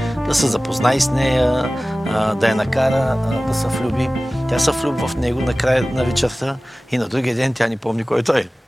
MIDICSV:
0, 0, Header, 1, 6, 480
1, 0, Start_track
1, 0, Key_signature, -1, "major"
1, 0, Tempo, 417246
1, 1114, Time_signature, 4, 2, 24, 8
1, 9380, End_track
2, 0, Start_track
2, 0, Title_t, "Tonewheel organ"
2, 0, Program_c, 0, 16
2, 437, Note_on_c, 0, 62, 89
2, 444, Note_on_c, 0, 65, 93
2, 448, Note_on_c, 0, 70, 87
2, 451, Note_on_c, 0, 74, 108
2, 556, Note_off_c, 0, 62, 0
2, 559, Note_off_c, 0, 65, 0
2, 561, Note_off_c, 0, 70, 0
2, 563, Note_off_c, 0, 74, 0
2, 921, Note_on_c, 0, 62, 108
2, 927, Note_on_c, 0, 65, 96
2, 930, Note_on_c, 0, 70, 87
2, 936, Note_on_c, 0, 74, 117
2, 1038, Note_off_c, 0, 62, 0
2, 1041, Note_off_c, 0, 65, 0
2, 1042, Note_off_c, 0, 70, 0
2, 1045, Note_off_c, 0, 74, 0
2, 1397, Note_on_c, 0, 60, 78
2, 1403, Note_on_c, 0, 64, 79
2, 1407, Note_on_c, 0, 67, 77
2, 1412, Note_on_c, 0, 72, 91
2, 1516, Note_off_c, 0, 60, 0
2, 1519, Note_off_c, 0, 64, 0
2, 1522, Note_off_c, 0, 67, 0
2, 1524, Note_off_c, 0, 72, 0
2, 1881, Note_on_c, 0, 60, 80
2, 1884, Note_on_c, 0, 64, 80
2, 1891, Note_on_c, 0, 67, 85
2, 1894, Note_on_c, 0, 72, 103
2, 1998, Note_off_c, 0, 60, 0
2, 2000, Note_off_c, 0, 64, 0
2, 2004, Note_off_c, 0, 67, 0
2, 2005, Note_off_c, 0, 72, 0
2, 2362, Note_on_c, 0, 60, 105
2, 2369, Note_on_c, 0, 64, 87
2, 2371, Note_on_c, 0, 67, 86
2, 2375, Note_on_c, 0, 72, 103
2, 2480, Note_off_c, 0, 60, 0
2, 2483, Note_off_c, 0, 64, 0
2, 2484, Note_off_c, 0, 67, 0
2, 2486, Note_off_c, 0, 72, 0
2, 2555, Note_on_c, 0, 67, 41
2, 2557, Note_on_c, 0, 72, 43
2, 2615, Note_off_c, 0, 67, 0
2, 2616, Note_off_c, 0, 72, 0
2, 2846, Note_on_c, 0, 60, 99
2, 2851, Note_on_c, 0, 64, 97
2, 2855, Note_on_c, 0, 67, 90
2, 2861, Note_on_c, 0, 72, 115
2, 2962, Note_off_c, 0, 60, 0
2, 2964, Note_off_c, 0, 64, 0
2, 2966, Note_off_c, 0, 67, 0
2, 2969, Note_off_c, 0, 72, 0
2, 3326, Note_on_c, 0, 60, 91
2, 3332, Note_on_c, 0, 65, 81
2, 3338, Note_on_c, 0, 69, 86
2, 3342, Note_on_c, 0, 72, 94
2, 3442, Note_off_c, 0, 60, 0
2, 3445, Note_off_c, 0, 65, 0
2, 3448, Note_off_c, 0, 69, 0
2, 3450, Note_off_c, 0, 72, 0
2, 3808, Note_on_c, 0, 60, 88
2, 3811, Note_on_c, 0, 65, 79
2, 3817, Note_on_c, 0, 69, 80
2, 3821, Note_on_c, 0, 72, 91
2, 3923, Note_off_c, 0, 60, 0
2, 3924, Note_off_c, 0, 65, 0
2, 3927, Note_off_c, 0, 69, 0
2, 3929, Note_off_c, 0, 72, 0
2, 4285, Note_on_c, 0, 60, 99
2, 4289, Note_on_c, 0, 65, 89
2, 4294, Note_on_c, 0, 69, 85
2, 4299, Note_on_c, 0, 72, 109
2, 4401, Note_off_c, 0, 60, 0
2, 4403, Note_off_c, 0, 65, 0
2, 4406, Note_off_c, 0, 69, 0
2, 4408, Note_off_c, 0, 72, 0
2, 4770, Note_on_c, 0, 60, 97
2, 4774, Note_on_c, 0, 65, 96
2, 4780, Note_on_c, 0, 69, 85
2, 4784, Note_on_c, 0, 72, 108
2, 4884, Note_off_c, 0, 60, 0
2, 4886, Note_off_c, 0, 65, 0
2, 4889, Note_off_c, 0, 69, 0
2, 4891, Note_off_c, 0, 72, 0
2, 5243, Note_on_c, 0, 60, 83
2, 5247, Note_on_c, 0, 64, 78
2, 5253, Note_on_c, 0, 67, 82
2, 5257, Note_on_c, 0, 72, 98
2, 5360, Note_off_c, 0, 60, 0
2, 5362, Note_off_c, 0, 64, 0
2, 5365, Note_off_c, 0, 67, 0
2, 5367, Note_off_c, 0, 72, 0
2, 5723, Note_on_c, 0, 60, 88
2, 5728, Note_on_c, 0, 64, 85
2, 5732, Note_on_c, 0, 67, 78
2, 5737, Note_on_c, 0, 72, 99
2, 5840, Note_off_c, 0, 60, 0
2, 5843, Note_off_c, 0, 64, 0
2, 5845, Note_off_c, 0, 67, 0
2, 5847, Note_off_c, 0, 72, 0
2, 6204, Note_on_c, 0, 60, 98
2, 6206, Note_on_c, 0, 64, 85
2, 6213, Note_on_c, 0, 67, 91
2, 6217, Note_on_c, 0, 72, 105
2, 6321, Note_off_c, 0, 60, 0
2, 6322, Note_off_c, 0, 64, 0
2, 6325, Note_off_c, 0, 67, 0
2, 6327, Note_off_c, 0, 72, 0
2, 6394, Note_on_c, 0, 72, 46
2, 6395, Note_on_c, 0, 67, 44
2, 6455, Note_off_c, 0, 67, 0
2, 6455, Note_off_c, 0, 72, 0
2, 6683, Note_on_c, 0, 60, 89
2, 6686, Note_on_c, 0, 64, 88
2, 6692, Note_on_c, 0, 67, 88
2, 6696, Note_on_c, 0, 72, 111
2, 6800, Note_off_c, 0, 60, 0
2, 6802, Note_off_c, 0, 64, 0
2, 6804, Note_off_c, 0, 67, 0
2, 6807, Note_off_c, 0, 72, 0
2, 6864, Note_on_c, 0, 60, 86
2, 6870, Note_on_c, 0, 65, 85
2, 6871, Note_on_c, 0, 69, 74
2, 6876, Note_on_c, 0, 72, 95
2, 7090, Note_off_c, 0, 60, 0
2, 7093, Note_off_c, 0, 65, 0
2, 7094, Note_off_c, 0, 69, 0
2, 7096, Note_off_c, 0, 72, 0
2, 9380, End_track
3, 0, Start_track
3, 0, Title_t, "Clean electric guitar"
3, 0, Program_c, 1, 27
3, 0, Note_on_c, 1, 62, 85
3, 0, Note_on_c, 1, 65, 90
3, 0, Note_on_c, 1, 70, 93
3, 118, Note_off_c, 1, 62, 0
3, 119, Note_off_c, 1, 65, 0
3, 123, Note_off_c, 1, 70, 0
3, 449, Note_on_c, 1, 58, 94
3, 456, Note_on_c, 1, 62, 82
3, 462, Note_on_c, 1, 65, 88
3, 463, Note_on_c, 1, 70, 94
3, 593, Note_off_c, 1, 58, 0
3, 596, Note_off_c, 1, 62, 0
3, 599, Note_off_c, 1, 65, 0
3, 600, Note_off_c, 1, 70, 0
3, 920, Note_on_c, 1, 58, 91
3, 929, Note_on_c, 1, 62, 88
3, 934, Note_on_c, 1, 65, 101
3, 938, Note_on_c, 1, 70, 106
3, 1068, Note_off_c, 1, 58, 0
3, 1073, Note_off_c, 1, 62, 0
3, 1075, Note_off_c, 1, 65, 0
3, 1077, Note_off_c, 1, 70, 0
3, 1409, Note_on_c, 1, 55, 87
3, 1414, Note_on_c, 1, 60, 86
3, 1423, Note_on_c, 1, 64, 87
3, 1430, Note_on_c, 1, 67, 98
3, 1553, Note_off_c, 1, 55, 0
3, 1556, Note_off_c, 1, 60, 0
3, 1560, Note_off_c, 1, 64, 0
3, 1564, Note_off_c, 1, 67, 0
3, 1889, Note_on_c, 1, 55, 90
3, 1892, Note_on_c, 1, 60, 88
3, 1900, Note_on_c, 1, 64, 93
3, 1905, Note_on_c, 1, 67, 87
3, 2033, Note_off_c, 1, 55, 0
3, 2035, Note_off_c, 1, 60, 0
3, 2039, Note_off_c, 1, 64, 0
3, 2041, Note_off_c, 1, 67, 0
3, 2365, Note_on_c, 1, 55, 83
3, 2371, Note_on_c, 1, 60, 89
3, 2378, Note_on_c, 1, 64, 75
3, 2383, Note_on_c, 1, 67, 91
3, 2512, Note_off_c, 1, 55, 0
3, 2514, Note_off_c, 1, 60, 0
3, 2518, Note_off_c, 1, 64, 0
3, 2521, Note_off_c, 1, 67, 0
3, 2847, Note_on_c, 1, 55, 77
3, 2853, Note_on_c, 1, 60, 84
3, 2859, Note_on_c, 1, 64, 85
3, 2865, Note_on_c, 1, 67, 85
3, 2993, Note_off_c, 1, 55, 0
3, 2996, Note_off_c, 1, 60, 0
3, 2999, Note_off_c, 1, 64, 0
3, 3002, Note_off_c, 1, 67, 0
3, 3330, Note_on_c, 1, 57, 79
3, 3338, Note_on_c, 1, 60, 86
3, 3344, Note_on_c, 1, 65, 75
3, 3350, Note_on_c, 1, 69, 77
3, 3475, Note_off_c, 1, 57, 0
3, 3478, Note_off_c, 1, 60, 0
3, 3482, Note_off_c, 1, 65, 0
3, 3485, Note_off_c, 1, 69, 0
3, 3810, Note_on_c, 1, 57, 97
3, 3816, Note_on_c, 1, 60, 97
3, 3825, Note_on_c, 1, 65, 109
3, 3830, Note_on_c, 1, 69, 94
3, 3955, Note_off_c, 1, 57, 0
3, 3957, Note_off_c, 1, 60, 0
3, 3962, Note_off_c, 1, 65, 0
3, 3965, Note_off_c, 1, 69, 0
3, 4297, Note_on_c, 1, 57, 79
3, 4303, Note_on_c, 1, 60, 93
3, 4309, Note_on_c, 1, 65, 80
3, 4315, Note_on_c, 1, 69, 99
3, 4438, Note_off_c, 1, 57, 0
3, 4441, Note_off_c, 1, 60, 0
3, 4444, Note_off_c, 1, 65, 0
3, 4447, Note_off_c, 1, 69, 0
3, 4780, Note_on_c, 1, 57, 93
3, 4787, Note_on_c, 1, 60, 99
3, 4792, Note_on_c, 1, 65, 87
3, 4802, Note_on_c, 1, 69, 106
3, 4920, Note_off_c, 1, 57, 0
3, 4923, Note_off_c, 1, 60, 0
3, 4926, Note_off_c, 1, 65, 0
3, 4931, Note_off_c, 1, 69, 0
3, 5257, Note_on_c, 1, 55, 72
3, 5264, Note_on_c, 1, 60, 77
3, 5267, Note_on_c, 1, 64, 94
3, 5274, Note_on_c, 1, 67, 95
3, 5398, Note_off_c, 1, 55, 0
3, 5402, Note_off_c, 1, 60, 0
3, 5403, Note_off_c, 1, 64, 0
3, 5407, Note_off_c, 1, 67, 0
3, 5733, Note_on_c, 1, 55, 84
3, 5744, Note_on_c, 1, 60, 101
3, 5745, Note_on_c, 1, 64, 114
3, 5751, Note_on_c, 1, 67, 112
3, 5876, Note_off_c, 1, 55, 0
3, 5881, Note_off_c, 1, 60, 0
3, 5882, Note_off_c, 1, 64, 0
3, 5885, Note_off_c, 1, 67, 0
3, 6214, Note_on_c, 1, 55, 73
3, 6225, Note_on_c, 1, 60, 73
3, 6230, Note_on_c, 1, 64, 87
3, 6237, Note_on_c, 1, 67, 80
3, 6356, Note_off_c, 1, 55, 0
3, 6362, Note_off_c, 1, 60, 0
3, 6364, Note_off_c, 1, 64, 0
3, 6368, Note_off_c, 1, 67, 0
3, 6696, Note_on_c, 1, 55, 84
3, 6702, Note_on_c, 1, 60, 80
3, 6709, Note_on_c, 1, 64, 87
3, 6715, Note_on_c, 1, 67, 93
3, 6837, Note_off_c, 1, 55, 0
3, 6840, Note_off_c, 1, 60, 0
3, 6844, Note_off_c, 1, 64, 0
3, 6847, Note_off_c, 1, 67, 0
3, 6879, Note_on_c, 1, 57, 82
3, 6884, Note_on_c, 1, 60, 81
3, 6887, Note_on_c, 1, 65, 83
3, 6893, Note_on_c, 1, 69, 93
3, 7055, Note_off_c, 1, 57, 0
3, 7058, Note_off_c, 1, 60, 0
3, 7059, Note_off_c, 1, 65, 0
3, 7062, Note_off_c, 1, 69, 0
3, 9380, End_track
4, 0, Start_track
4, 0, Title_t, "Trombone"
4, 0, Program_c, 2, 57
4, 0, Note_on_c, 2, 58, 100
4, 147, Note_off_c, 2, 58, 0
4, 171, Note_on_c, 2, 62, 106
4, 469, Note_on_c, 2, 58, 91
4, 487, Note_off_c, 2, 62, 0
4, 654, Note_on_c, 2, 60, 107
4, 671, Note_off_c, 2, 58, 0
4, 944, Note_on_c, 2, 62, 102
4, 962, Note_off_c, 2, 60, 0
4, 1119, Note_off_c, 2, 62, 0
4, 1126, Note_on_c, 2, 62, 110
4, 1899, Note_on_c, 2, 60, 93
4, 1916, Note_off_c, 2, 62, 0
4, 2084, Note_on_c, 2, 55, 93
4, 2101, Note_off_c, 2, 60, 0
4, 2376, Note_on_c, 2, 57, 87
4, 2393, Note_off_c, 2, 55, 0
4, 2558, Note_off_c, 2, 57, 0
4, 2576, Note_on_c, 2, 55, 91
4, 3053, Note_on_c, 2, 57, 90
4, 3070, Note_off_c, 2, 55, 0
4, 3341, Note_off_c, 2, 57, 0
4, 3349, Note_on_c, 2, 57, 97
4, 3788, Note_off_c, 2, 57, 0
4, 3825, Note_on_c, 2, 60, 107
4, 4437, Note_off_c, 2, 60, 0
4, 4489, Note_on_c, 2, 60, 104
4, 4930, Note_off_c, 2, 60, 0
4, 4969, Note_on_c, 2, 64, 117
4, 6356, Note_off_c, 2, 64, 0
4, 6879, Note_on_c, 2, 65, 92
4, 7153, Note_off_c, 2, 65, 0
4, 9380, End_track
5, 0, Start_track
5, 0, Title_t, "Upright bass"
5, 0, Program_c, 3, 32
5, 149, Note_on_c, 3, 31, 92
5, 403, Note_off_c, 3, 31, 0
5, 445, Note_on_c, 3, 33, 88
5, 603, Note_off_c, 3, 33, 0
5, 630, Note_on_c, 3, 34, 94
5, 1040, Note_off_c, 3, 34, 0
5, 1110, Note_on_c, 3, 36, 114
5, 1520, Note_off_c, 3, 36, 0
5, 1590, Note_on_c, 3, 38, 102
5, 2074, Note_off_c, 3, 38, 0
5, 2074, Note_on_c, 3, 40, 91
5, 2483, Note_off_c, 3, 40, 0
5, 2555, Note_on_c, 3, 31, 94
5, 2964, Note_off_c, 3, 31, 0
5, 3035, Note_on_c, 3, 29, 108
5, 3444, Note_off_c, 3, 29, 0
5, 3513, Note_on_c, 3, 33, 99
5, 3767, Note_off_c, 3, 33, 0
5, 3809, Note_on_c, 3, 31, 87
5, 3967, Note_off_c, 3, 31, 0
5, 3994, Note_on_c, 3, 33, 102
5, 4247, Note_off_c, 3, 33, 0
5, 4474, Note_on_c, 3, 29, 96
5, 4727, Note_off_c, 3, 29, 0
5, 4775, Note_on_c, 3, 34, 89
5, 4930, Note_off_c, 3, 34, 0
5, 4958, Note_on_c, 3, 36, 116
5, 5366, Note_off_c, 3, 36, 0
5, 5441, Note_on_c, 3, 38, 95
5, 5691, Note_off_c, 3, 38, 0
5, 5736, Note_on_c, 3, 40, 92
5, 5891, Note_off_c, 3, 40, 0
5, 5923, Note_on_c, 3, 38, 89
5, 6172, Note_off_c, 3, 38, 0
5, 6215, Note_on_c, 3, 36, 87
5, 6370, Note_off_c, 3, 36, 0
5, 6398, Note_on_c, 3, 34, 99
5, 6697, Note_off_c, 3, 34, 0
5, 6697, Note_on_c, 3, 31, 87
5, 6851, Note_off_c, 3, 31, 0
5, 6878, Note_on_c, 3, 29, 97
5, 7153, Note_off_c, 3, 29, 0
5, 9380, End_track
6, 0, Start_track
6, 0, Title_t, "Muted clean electric guitar strokes"
6, 2076, Note_on_c, 9, 29, 48
6, 2191, Note_off_c, 9, 29, 0
6, 9380, End_track
0, 0, End_of_file